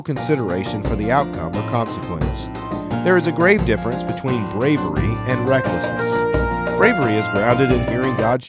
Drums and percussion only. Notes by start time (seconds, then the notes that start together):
0.16 pandeiro, shaker, surdo
0.35 pandeiro, shaker
0.50 pandeiro, shaker
0.66 pandeiro, shaker, surdo
0.85 pandeiro, shaker, surdo
1.03 pandeiro, shaker
1.18 pandeiro, shaker
1.34 pandeiro, shaker, surdo
1.53 pandeiro, shaker, surdo
1.71 pandeiro, shaker
1.86 pandeiro, shaker
2.02 pandeiro, shaker, surdo
2.21 pandeiro, shaker, surdo
2.40 pandeiro, shaker
2.55 pandeiro, shaker
2.71 pandeiro, shaker, surdo
2.90 pandeiro, shaker, surdo
3.08 pandeiro, shaker
3.24 pandeiro, shaker
3.40 pandeiro, shaker, surdo
3.58 pandeiro, shaker, surdo
3.77 pandeiro, shaker
3.92 pandeiro, shaker
4.08 pandeiro, shaker, surdo
4.28 pandeiro, shaker, surdo
4.46 pandeiro, shaker
4.61 pandeiro, shaker
4.77 pandeiro, shaker, surdo
4.96 pandeiro, shaker, surdo
5.14 pandeiro, shaker
5.30 pandeiro, shaker
5.47 pandeiro, shaker, surdo
5.66 pandeiro, tamborim, shaker, surdo
5.84 pandeiro, tamborim, shaker
5.99 pandeiro
6.15 pandeiro, shaker, surdo
6.34 pandeiro, tamborim, shaker, surdo
6.52 pandeiro, shaker
6.67 pandeiro, tamborim
6.83 pandeiro, tamborim, shaker, surdo
7.02 pandeiro, tamborim, shaker, surdo
7.20 pandeiro, shaker
7.35 pandeiro, tamborim, shaker, surdo
7.50 pandeiro, tamborim, shaker, surdo
7.70 pandeiro, shaker, surdo
7.88 pandeiro, tamborim, shaker
8.03 pandeiro, shaker
8.19 pandeiro, tamborim, shaker, surdo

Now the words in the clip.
consideration for the outcome or consequence. There is a grave difference between bravery and recklessness. Bravery is grounded in hearing God's